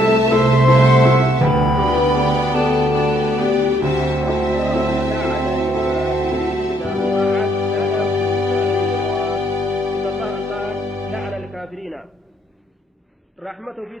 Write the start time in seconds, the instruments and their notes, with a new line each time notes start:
Already playing: tuba C2, double bass section C2, grand piano C2 A3 E4 A4, cello section C3, bassoon A3, viola section A3, french horn section A4, clarinet E5, violin section E5 A5, flute A5
0.29 tuba C2, double bass section C2, cello section C3, grand piano A3 E4 A4, bassoon A3, french horn section C5, clarinet E5, flute C6
0.66 viola section A3, grand piano E4 A4, violin section E5 A5
0.85 clarinet F#5
1.04 grand piano A3 E4 A4
1.40 tuba D2, double bass section D2, grand piano D2, timpani D3, cello section D3, bassoon B3, french horn section B4, clarinet G5, flute B5
1.77 viola section B3, grand piano D4 G4, violin section D5 G5
2.15 grand piano B3 D4 G4
2.53 tuba D2, double bass section D2, cello section D3, grand piano B3 D4 G4, french horn section A4, flute A5
2.94 viola section B3, grand piano D4 G4, violin section D5 G5
3.38 grand piano B3 D4 G4, french horn section G4, flute G5
3.81 grand piano D2, tuba D2, double bass section D2, cello section D3, viola section C4, bassoon C4, french horn section F#4, violin section E5 A5, clarinet E5, flute F#5
4.27 viola section C4, grand piano E4 A4, violin section E5 A5
4.50 french horn section D4, flute D5
4.73 grand piano C4 E4 A4, french horn section E4, flute E5
5.21 double bass section D2, tuba D2, cello section D3, bassoon C4, grand piano C4 E4 A4, french horn section F#4, clarinet E5, flute F#5
5.74 viola section C4, grand piano E4 A4, violin section E5 A5
6.31 grand piano C4 E4 A4
6.83 tuba G1, double bass section G1, cello section G2, grand piano G2, timpani G2, viola section B3, bassoon B3, french horn section G4, violin section D5 G5, clarinet D5, flute G5
6.91 grand piano G3
6.98 grand piano B3
7.05 grand piano D4
7.12 grand piano G4
7.19 grand piano D5